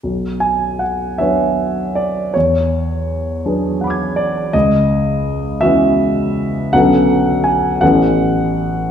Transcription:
<<
  \new Staff \with { instrumentName = "Grand piano" } { \time 6/8 \key b \dorian \tempo 4. = 55 << { r2. | r2 <fis'' b'' d''' gis'''>4 | r2. | r2. | } \\ { r8 gis''8 fis''8 e''4 d''8 | cis''2~ cis''8 d''8 | dis''4. e''4. | fis''4 gis''8 fis''4 r8 | } >> }
  \new Staff \with { instrumentName = "Grand piano" } { \time 6/8 \key b \dorian b,,4. <fis b d' cis''>4. | e,4. <fis b d' gis'>4. | cis,4. <e b cis' fis'>4. | <b,, d b cis' a'>4. <a,, e b cis' a'>4. | }
>>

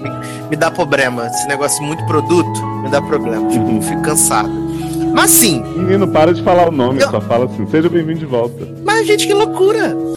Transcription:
<<
  \new Staff \with { instrumentName = "Harp" } { \time 6/8 \key cis \minor \tempo 4. = 62 <dis'' e'' gis''>4 gis''8 fis''8 gis''16 a''16 b''16 gis''16 | a''8. b''16 cis'''16 a''16 b''8 fis''4 | gis''4. fis''8 dis''8 cis''16 dis''16 | e''4. b'16 dis''16 cis''16 a'16 b'8 |
cis''4. fis''8 dis''8 cis''8 | }
  \new Staff \with { instrumentName = "Harp" } { \time 6/8 \key cis \minor <b, gis dis' gis'>8 b8 gis'8 b'8 gis'8 b'8 | a,8 gis8 <gis cis'>8 e,8 e8 <gis e'>8 | cis,8 e8 dis'8 e'8 gis'8 e'8 | a,8 fis8 <b cis'>8 gis,8 fis8 <b dis'>8 |
cis8 ais8 e'8 ais'8 e'8 ais'8 | }
>>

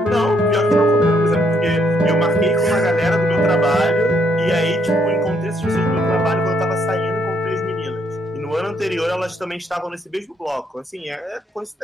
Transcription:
<<
  \new Staff \with { instrumentName = "Clarinet" } { \time 4/4 \key a \minor \tempo 4 = 43 gis'4 b'2. | a'1 | }
  \new Staff \with { instrumentName = "Nylon-string guitar" } { \clef bass \time 4/4 \key a \minor a,16 gis16 <gis d'>16 e16 gis16 e16 <gis d'>16 gis16 a,16 e16 <gis d'>16 gis16 e16 gis16 <gis d'>16 e16 | <a, e c' e' a' c''>1 | }
>>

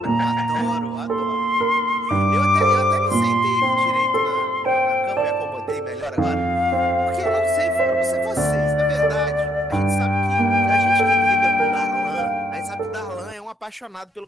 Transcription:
<<
  \new Staff \with { instrumentName = "Flute" } { \time 3/4 \key g \dorian \tempo 4 = 58 bes''8. r16 c'''4 d'''4 | c'''4. g''8 a''8 r8 | f''4 e''4 d''4 | g''2~ g''8 r8 | }
  \new Staff \with { instrumentName = "Grand piano" } { \time 3/4 \key g \dorian bes,8 bes8 a'8 bes'8 g,8 <a' c''>8 | bes,8 c'8 a'8 c''8 d''8 a'8 | f,8 c'8 a'8 c''8 d,8 <a' d''>8 | g,8 bes8 a'8 bes'8 f''8 a'8 | }
>>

